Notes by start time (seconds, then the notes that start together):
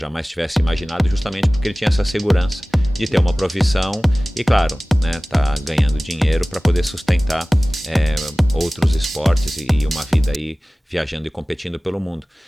0.56 kick, closed hi-hat
0.67 closed hi-hat
0.78 closed hi-hat
0.89 closed hi-hat
1.00 kick, closed hi-hat
1.11 closed hi-hat
1.22 closed hi-hat
1.32 closed hi-hat
1.43 kick, closed hi-hat
1.54 closed hi-hat
1.65 closed hi-hat
1.76 closed hi-hat
1.87 kick, closed hi-hat
1.98 closed hi-hat
2.09 closed hi-hat
2.19 closed hi-hat
2.30 kick, closed hi-hat
2.41 closed hi-hat
2.52 closed hi-hat
2.63 closed hi-hat
2.74 kick, closed hi-hat
2.85 closed hi-hat
2.95 closed hi-hat
3.06 closed hi-hat
3.17 kick, closed hi-hat
3.28 closed hi-hat
3.39 closed hi-hat
3.50 closed hi-hat
3.61 kick, closed hi-hat
3.72 closed hi-hat
3.82 closed hi-hat
3.93 closed hi-hat
4.04 kick, closed hi-hat
4.15 closed hi-hat
4.26 closed hi-hat
4.37 closed hi-hat
4.48 kick, closed hi-hat
4.59 closed hi-hat
4.69 closed hi-hat
4.80 closed hi-hat
4.91 kick, closed hi-hat
5.02 closed hi-hat
5.13 closed hi-hat
5.24 closed hi-hat
5.35 kick, closed hi-hat
5.45 closed hi-hat
5.56 closed hi-hat
5.67 closed hi-hat
5.78 kick, closed hi-hat
5.89 closed hi-hat
6.00 closed hi-hat
6.11 closed hi-hat
6.22 kick, closed hi-hat
6.32 closed hi-hat
6.43 closed hi-hat
6.54 closed hi-hat
6.65 kick, closed hi-hat
6.76 closed hi-hat
6.87 closed hi-hat
6.98 closed hi-hat
7.08 kick, closed hi-hat
7.19 closed hi-hat
7.30 closed hi-hat
7.41 closed hi-hat
7.52 kick, closed hi-hat
7.63 closed hi-hat
7.74 open hi-hat
7.85 closed hi-hat
7.95 kick, closed hi-hat
8.06 closed hi-hat
8.17 open hi-hat
8.28 closed hi-hat
8.39 kick, closed hi-hat
8.50 closed hi-hat
8.61 open hi-hat
8.72 closed hi-hat
8.82 kick, closed hi-hat
8.93 closed hi-hat
9.04 open hi-hat
9.15 closed hi-hat
9.26 kick, closed hi-hat
9.37 open hi-hat
9.48 open hi-hat
9.59 closed hi-hat
9.69 kick, closed hi-hat
9.80 closed hi-hat
9.91 open hi-hat
10.02 closed hi-hat
10.13 kick, closed hi-hat
10.24 closed hi-hat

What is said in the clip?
jamais tivesse imaginado, justamente porque ele tinha essa segurança de ter uma profissão e, claro, né, tá ganhando dinheiro para poder sustentar é, outros esportes e, e, uma vida aí viajando e competindo pelo mundo.